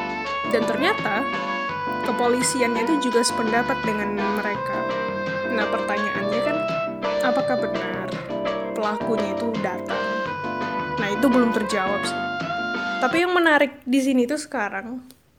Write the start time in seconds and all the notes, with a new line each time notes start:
Already playing: D2 G3 A3 B3 D4 F4 A4 B4
0.09 closed hi-hat
0.26 C#5, closed hi-hat
0.44 G1 A3 B3 D4 E4, kick, closed hi-hat
0.51 D5
0.61 G3 F4 A4 B4, closed hi-hat
0.75 C#5
0.98 snare, closed hi-hat
1.15 A3 B3 D4 F4
1.33 G3 F4 A4 B4, snare, open hi-hat
1.47 C#5
1.69 G1 B4, kick, closed hi-hat
1.86 A3 B3 D4 F4
2.03 G3 F4 A4 B4, closed hi-hat
2.23 G1
2.41 snare, closed hi-hat
2.58 A3 B3 D4 F4, closed hi-hat
2.75 G3 F4 A4 B4, closed hi-hat
3.12 muted fingered electric bass stroke, closed hi-hat
3.29 G1 A3 B3 D4 F4, closed hi-hat
3.46 D2 G3 F4 A4 B4, closed hi-hat
3.65 closed hi-hat
3.83 snare, closed hi-hat
4.01 A3 B3 D4 F4
4.17 G3 E4 F4 G4 A4 B4, open hi-hat
4.55 C2 C5, kick, closed hi-hat
4.72 G3 A#3 D4 E4, closed hi-hat
4.89 C4 E4 A#4 D5, snare, closed hi-hat
5.08 G2, kick
5.26 snare, closed hi-hat
5.44 G3 A#3 D4 E4
5.60 C4 E4 A#4 D5, closed hi-hat
5.79 closed hi-hat
5.97 C#5, closed hi-hat
6.15 C2 G3 A#3 D4 E4, kick, closed hi-hat
6.22 D5
6.32 C4 E4 A#4 D5, closed hi-hat
6.46 E5
6.53 snare
6.68 E5, snare, closed hi-hat
6.86 G3 A#3 D4 E4
7.03 C4 E4 A4 A#4 B4 D5, open hi-hat
7.23 snare
7.39 C2, kick, closed hi-hat
7.57 G3 A#3 D4 E4
7.74 C4 E4 A#4 D5, closed hi-hat
7.94 C2 C#5, kick
8.10 C5, snare, closed hi-hat
8.29 G3 A#3 D4 E4 D5, closed hi-hat
8.45 C4 E4 A#4 C#5 D5, closed hi-hat
8.64 C5
8.82 A#4, muted fingered electric bass stroke, closed hi-hat
9.00 C2 G3 A#3 D4 E4 G4, kick, closed hi-hat
9.17 G2 C4 E4 A#4 D5, closed hi-hat
9.37 closed hi-hat
9.54 C5, snare, closed hi-hat
9.72 G3 A#3 D4 E4
9.89 C4 E4 A#4 C5 D5, open hi-hat
10.26 G1 B4, kick, closed hi-hat
10.43 A3 B3 D4 F4, closed hi-hat
10.61 G3 B3 F4 A4, snare, closed hi-hat
10.79 D2, kick
10.97 snare, closed hi-hat
11.14 A3 B3 D4 F4
11.32 G3 B3 F4 A4, closed hi-hat
11.52 closed hi-hat
11.63 C5
11.69 C#5, closed hi-hat
11.85 G1 A3 B3 D4 F4, kick, closed hi-hat
12.03 G3 B3 F4 A4 F5, closed hi-hat
12.40 F5, snare, closed hi-hat
12.58 A3 B3 D4 F4
12.74 G3 B3 F4 A4, open hi-hat
13.11 G1 D5, kick, closed hi-hat